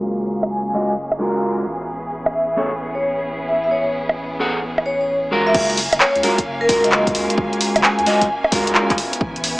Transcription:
Already playing: F#1 G#3 A#3 C#4 F4 F#4 G#4 A#4 F5
0.43 high bongo
0.51 G#5
0.73 G#3 F4 F#4 D#5
1.12 high bongo
1.19 G#3 F4 F#4 A#4
1.65 A1 B3 E4
2.26 high bongo
2.34 E5
2.57 B3 G#4 A4 C#5
2.95 C#5
3.49 E5
3.64 E5
3.71 C#5
4.09 high bongo
4.40 B3 G#4 A4 F#5
4.78 high bongo
4.86 C#5
5.01 C#5
5.31 G#3 F4 F#4 A#4
5.47 E5
5.54 F#1 A#3 C#4 F5 G#5, kick, crash
5.70 closed hi-hat
5.77 open hi-hat
5.92 F#1, closed hi-hat, high bongo
6.00 C#5, cross-stick, clap
6.15 C#2, closed hi-hat
6.23 G#3 F4 F#4 A#4, open hi-hat
6.38 kick, closed hi-hat
6.46 F#1
6.61 A#4
6.69 C#2 G#3 F4 F#4 A#4, kick, open hi-hat
6.84 F#1 D#5, closed hi-hat
6.92 clap
7.07 kick, closed hi-hat
7.15 C#2, open hi-hat
7.30 closed hi-hat
7.38 kick
7.53 closed hi-hat
7.61 open hi-hat
7.76 F#1, closed hi-hat, high bongo
7.83 G#5, cross-stick, clap
7.99 C#2, closed hi-hat
8.06 G#3 F4 F#4 D#5, open hi-hat
8.21 kick, closed hi-hat
8.44 high bongo
8.52 C#2 G#3 F4 F#4 A#4, kick, open hi-hat
8.67 C#2, closed hi-hat
8.75 clap
8.90 kick, clap, closed hi-hat
8.98 B3 E4, open hi-hat
9.13 closed hi-hat
9.21 A1, kick
9.36 closed hi-hat
9.44 open hi-hat

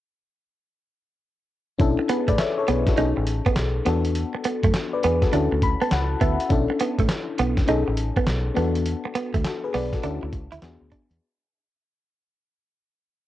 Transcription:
1.79 B1 C#4 D4 E4 A4, kick, closed hi-hat
1.99 muted clean electric guitar stroke
2.09 B3 G#4 B4, closed hi-hat
2.28 A1 A3 B4 D5, kick, closed hi-hat
2.38 C#5 E5, snare, clap, closed hi-hat
2.58 A4 C#5
2.68 B1 B3 G#4 B4, closed hi-hat
2.87 F#4 A4, kick, snare, closed hi-hat
2.97 B1 C#4 D#4 G#4 A4, closed hi-hat
3.17 A1, muted clean electric guitar stroke
3.27 closed hi-hat
3.46 B3, kick, closed hi-hat
3.56 B1, snare, clap, closed hi-hat
3.85 E2 B3 D4 F#4 A4, closed hi-hat
4.05 closed hi-hat
4.15 closed hi-hat
4.34 muted clean electric guitar stroke
4.44 B3, closed hi-hat
4.63 F#2 A3, kick, closed hi-hat
4.74 snare, clap, closed hi-hat
4.93 B4 D5
5.03 E2 B3 G#4 B4, closed hi-hat
5.22 F#4 A4, kick, snare, closed hi-hat
5.32 D2 C#4 D4 E4 F#4 A4, closed hi-hat
5.52 D2, muted clean electric guitar stroke
5.62 B5, kick, closed hi-hat
5.82 B3 A5, closed hi-hat
5.91 C#2 F#5, snare, clap, closed hi-hat
6.21 D2 B3 E5, kick, closed hi-hat
6.40 closed hi-hat
6.49 B1 C#4 D4 E4 A4, kick, closed hi-hat
6.70 muted clean electric guitar stroke
6.80 B3, closed hi-hat
6.99 A1 A3, kick, closed hi-hat
7.09 snare, clap, closed hi-hat
7.38 B1 B3, closed hi-hat
7.57 kick, snare, closed hi-hat
7.67 B1 C#4 D#4 G#4 A4, closed hi-hat
7.88 A1, muted clean electric guitar stroke
7.97 closed hi-hat
8.17 B3, kick, closed hi-hat
8.27 B1, snare, clap, closed hi-hat
8.55 E2 B3 D4 F#4 A4, closed hi-hat
8.75 closed hi-hat
8.86 closed hi-hat
9.05 muted clean electric guitar stroke
9.15 B3, closed hi-hat
9.34 D2 A3, kick, closed hi-hat
9.44 F#4 A4, snare, clap, closed hi-hat
9.64 G#4 B4
9.74 B1 B3 B4 D5, open hi-hat
9.93 F#4 A4, kick, snare, closed hi-hat
10.03 D2 C#4 D4 E4 F#4 A4, closed hi-hat
10.23 D2, muted clean electric guitar stroke
10.33 C#2, kick, closed hi-hat
10.52 D2 E4, closed hi-hat
10.62 E2 B3 D4 F#4 G#4, snare, clap, closed hi-hat
10.81 D2
10.92 D4, kick, closed hi-hat
11.11 E2, closed hi-hat

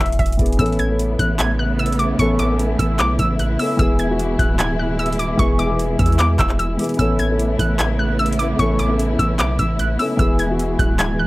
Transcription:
Already playing: E3 B3 G#4
0.00 E1 E5
0.06 closed hi-hat
0.12 closed hi-hat
0.19 E1 E5, kick, closed hi-hat
0.26 closed hi-hat
0.32 closed hi-hat
0.37 E1 E3 B3, kick, closed hi-hat
0.42 G#4
0.46 closed hi-hat
0.52 closed hi-hat
0.57 A1 C#3 A3 B3 C#4 E4 E6, kick, closed hi-hat
0.61 A4
0.66 closed hi-hat
0.72 closed hi-hat
0.79 G#6, closed hi-hat
0.87 B3 C#4
0.91 A4
0.99 closed hi-hat
1.19 A1 F#6, kick, closed hi-hat
1.39 G#6, clap, closed hi-hat
1.59 F#6
1.79 E6, closed hi-hat
1.86 closed hi-hat
1.92 closed hi-hat
1.99 D6, closed hi-hat
2.17 A1 B3 C#4 C#6, kick, closed hi-hat
2.21 A4
2.39 D6, closed hi-hat
2.47 B3 C#4
2.51 A4
2.59 closed hi-hat
2.79 A1 E6, kick, closed hi-hat
2.99 B1 D6, clap, closed hi-hat
3.19 A1 E6, kick, closed hi-hat
3.39 F#6, closed hi-hat
3.57 B3 C#4 E6, open hi-hat
3.62 A4
3.77 E1 B2 E3 G#3 B3 E6, kick, closed hi-hat
3.81 G#4
3.99 G#6, closed hi-hat
4.07 E3 B3
4.11 F#4
4.19 closed hi-hat
4.39 D1 F#6, kick, closed hi-hat
4.59 G#6, clap, closed hi-hat
4.79 F#6
4.99 E6, closed hi-hat
5.06 closed hi-hat
5.13 closed hi-hat
5.19 D6, closed hi-hat
5.37 E1 E3 B3 C#6, kick, closed hi-hat
5.42 G#4
5.59 D6, closed hi-hat
5.67 E3 B3
5.71 G#4
5.79 closed hi-hat
5.99 E2 E6, kick, closed hi-hat
6.06 closed hi-hat
6.12 closed hi-hat
6.19 D6, clap, closed hi-hat
6.39 E1 E6, kick, clap, closed hi-hat
6.49 clap
6.59 E6, closed hi-hat
6.77 E3 B3, closed hi-hat, open hi-hat
6.82 G#4, closed hi-hat
6.89 closed hi-hat
6.94 B3, closed hi-hat
6.99 A1 C#3 A3 B3 C#4 E4 A4 E6, kick, closed hi-hat
7.19 G#6, closed hi-hat
7.27 B3 C#4
7.31 A4
7.39 closed hi-hat
7.59 A1 F#6, kick, closed hi-hat
7.79 G#6, clap, closed hi-hat
7.99 F#6
8.19 E6, closed hi-hat
8.26 closed hi-hat
8.33 closed hi-hat
8.39 D6, closed hi-hat
8.57 A1 B3 C#4 C#6, kick, closed hi-hat
8.61 A4
8.79 D6, closed hi-hat
8.87 B3 C#4
8.91 A4
8.99 closed hi-hat
9.19 A1 E6, kick, closed hi-hat
9.39 B1 D6, clap, closed hi-hat
9.59 A1 E6, kick, closed hi-hat
9.79 F#6, closed hi-hat
9.97 B3 C#4 E6, open hi-hat
10.02 A4
10.17 E1 B2 E3 G#3 B3 E6, kick, closed hi-hat
10.21 G#4
10.39 G#6, closed hi-hat
10.47 E3 B3
10.51 F#4
10.59 closed hi-hat
10.79 D1 F#6, kick, closed hi-hat
10.99 G#6, clap, closed hi-hat
11.19 F#6

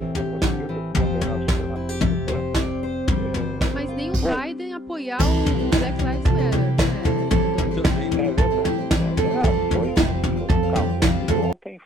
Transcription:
Already playing: A1 A2 E3 A3 C4 G4 C5
0.15 G4, floor tom
0.42 D3, kick, snare
0.69 E3
0.95 F1 F3 C4 G4 C5, kick, floor tom
1.21 C5, floor tom
1.48 C4, kick, snare
1.76 E4
1.89 G4
2.01 C3, kick, floor tom
2.28 C5, floor tom
2.54 C4 D5, kick, snare
2.83 C5
3.08 G1 G3 C5, kick, floor tom
3.34 C5, floor tom
3.61 C4, kick, snare
3.88 F4
4.14 kick, crash
5.19 C2 C3 E3 G3 C4 E4 A4 C5, kick, floor tom, crash
5.46 C2, floor tom
5.59 G3 C4 E4 C5
5.72 C2 C3 E3 G3 C4 E4 G4 C5, kick, snare, floor tom
5.99 floor tom
6.12 G3 C4 E4 C5
6.25 C3 A4, kick, floor tom
6.38 G3 C4 E4 C5
6.51 G3 C4 E4 G4 C5, floor tom
6.78 C3 E3 G3 C4 E4 C5, kick, snare, floor tom
7.03 C3 G3 C4 E4 A4 C5, floor tom
7.18 G3 C4 E4 C5
7.30 A1 A2 E3 G3 C4 E4 A4 C5, kick, floor tom
7.58 A1, floor tom
7.71 G3 C4 E4 C5
7.84 A1 A2 E3 G3 C4 E4 G4 C5, kick, snare, floor tom
8.11 floor tom
8.24 G3 C4 E4 C5
8.37 A2 A4, kick, floor tom
8.50 G3 C4 E4 C5
8.64 G3 C4 E4 G4 C5, floor tom
8.78 G3 C4 E4 C5
8.91 A2 E3 G3 C4 E4 C5, kick, snare, floor tom
9.17 A2 G3 C4 E4 A4 C5, floor tom
9.30 G3 C4 E4 C5
9.43 F1 F3 G3 C4 F4 A4 C5, kick, floor tom
9.71 F1, floor tom
9.83 C4 F4 C5
9.96 F1 F3 G3 C4 F4 G4 C5, kick, snare, floor tom
10.23 floor tom
10.36 C4 F4 C5
10.49 F2 A4, kick, floor tom
10.63 C4 F4 C5
10.76 G3 C4 F4 G4 C5, floor tom
10.89 C4 F4 C5
11.02 F3 G3 C4 F4 C5, kick, snare, floor tom
11.28 F2 G3 C4 F4 A4 C5, floor tom
11.42 C4 F4 C5

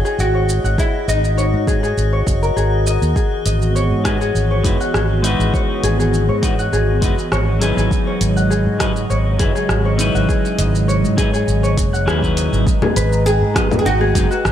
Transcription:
Already playing: F#4 G#4 C#5 D#5 F#5
0.05 G#4, shaker
0.18 G#1 F#4, shaker
0.34 C#5
0.49 shaker
0.64 G#1 F#5, shaker
0.78 E4 G#4, kick, shaker
1.08 G#1 D#4 D#5, shaker
1.24 shaker
1.38 C#5, shaker
1.53 G#2
1.67 G#4, kick, shaker
1.83 G#4, shaker
1.97 G#1, shaker
2.13 C#5
2.27 F#1, kick, shaker
2.42 A#4, shaker
2.56 G#1 G#4, shaker
2.86 D#5, shaker
3.02 D#2, shaker
3.16 E3 B3 F#4 G#4, kick, shaker
3.46 G#1 D#5, closed hi-hat, shaker
3.62 shaker
3.75 C#5, shaker
3.91 G#2
4.04 G#3 D#4 E4 F#4 G#4 B4, kick, cross-stick, closed hi-hat, shaker
4.21 G#4, shaker
4.35 G#1, shaker
4.51 C#5
4.64 F#1 G#3 D#4 E4 F#4 B4, kick, closed hi-hat, shaker
4.80 F#5, shaker
4.94 G#1 G#4, cross-stick, shaker
5.22 G#3 D#4 E4 F#4 D#5, closed hi-hat, shaker
5.26 B4
5.39 G#1, shaker
5.54 C#5, kick, shaker
5.83 G#1 G#4, closed hi-hat, shaker
5.99 G#4, shaker
6.14 shaker
6.28 G#2 C#5
6.42 G#3 D#4 E4 F#4 B4, kick, closed hi-hat, shaker
6.59 F#5, shaker
6.72 G#1 G#4, shaker
7.01 F#1 G#3 D#4 E4 F#4 B4 D#5, kick, closed hi-hat, shaker
7.19 shaker
7.32 G#1 C#5, cross-stick, shaker
7.59 F#3 C#4 D#4 E4 G#4, closed hi-hat, shaker
7.63 B4
7.77 G#1 G#4, shaker
7.91 C#3 F#3 G#3 D#5, kick, shaker
8.07 C#5
8.21 G#1, closed hi-hat, shaker
8.36 F#5, shaker
8.50 G#4, shaker
8.66 G#2
8.79 F#3 C#4 D#4 E4 B4 D#5, kick, cross-stick, closed hi-hat, shaker
8.96 shaker
9.10 G#1 C#5, shaker
9.38 F#1 F#3 C#4 D#4 E4 G#4 B4, kick, closed hi-hat, shaker
9.55 G#4, shaker
9.69 G#1, cross-stick, shaker
9.85 C#5
9.97 F#3 C#4 D#4 E4, closed hi-hat, shaker
10.01 B4
10.15 G#1 F#5, shaker
10.29 G#4, kick, shaker
10.45 shaker
10.58 G#1 D#5, closed hi-hat, shaker
10.75 shaker
10.88 C#5, shaker
11.04 G#2, shaker
11.17 F#3 C#4 D#4 E4 G#4 B4, kick, closed hi-hat, shaker
11.33 G#4, shaker
11.48 G#1, shaker
11.63 C#5, shaker
11.77 F#1, kick, closed hi-hat, shaker
11.93 F#5, shaker
12.06 D#2 F#3 C#4 D#4 E4 G#4 B4, cross-stick, shaker
12.21 F#3 C#4 D#4 E4 B4, kick, shaker
12.37 D#5, closed hi-hat, shaker
12.52 G#1, shaker
12.66 G#3 B4 D#5 A#5, kick, shaker
12.82 G#4, low conga
12.96 G#1 B4, closed hi-hat, shaker
13.13 shaker
13.26 G#4, shaker
13.42 G#2
13.54 F#3 G#3 B3 D#4 G#4 D#5, kick, cross-stick, closed hi-hat, shaker
13.71 low conga, shaker
13.79 G#4
13.85 G#1 D#4 F#4, shaker
14.01 G#4
14.15 F#1 F#3 G#3 B3 D#4 G#4, kick, closed hi-hat, shaker
14.31 F#4, shaker
14.45 G#1, cross-stick, shaker

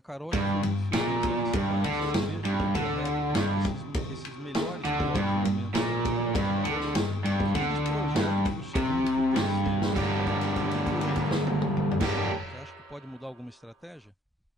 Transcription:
0.33 G1 G2, kick, ride
0.63 G1 G2, ride
0.93 A#1 A#2, snare, ride
1.23 kick, ride
1.53 G1 G2, kick, ride
1.83 D2 D3, ride
2.00 snare
2.14 G1 G2, snare, ride
2.44 G1 G2, ride
2.60 kick
2.75 D2 D3, kick, ride
3.05 ride
3.34 G1 G2, snare, ride
3.65 kick, ride
3.94 kick, ride
4.25 ride
4.55 snare, ride
4.84 D2 D3, ride
5.00 kick
5.15 G1 G2, kick, ride
5.45 G1 G2, ride
5.74 A#1 A#2, snare, ride
6.05 kick, ride
6.34 G1 G2, kick, ride
6.64 D2 D3, ride
6.80 snare
6.94 G1 G2, snare, ride
7.24 G1 G2, ride
7.40 kick
7.55 D2 D3, kick, ride
7.86 ride
8.15 G1 G2, snare, ride
8.45 kick, ride
8.75 C2 C3, kick, ride
9.06 ride
9.35 G1 G2, snare, ride
9.66 kick
9.82 snare
9.94 G1 G2 D3 G3 A#3 D4 G4, kick, crash
10.26 kick, crash
10.41 crash
10.56 kick, crash
10.71 crash
10.86 kick, crash
11.01 crash
11.16 kick, crash
11.31 snare
11.47 high tom
11.62 mid tom
11.77 mid tom
11.91 floor tom
12.00 G1 G2 D3 G3 A#3 D4, kick, snare, crash
12.04 G4

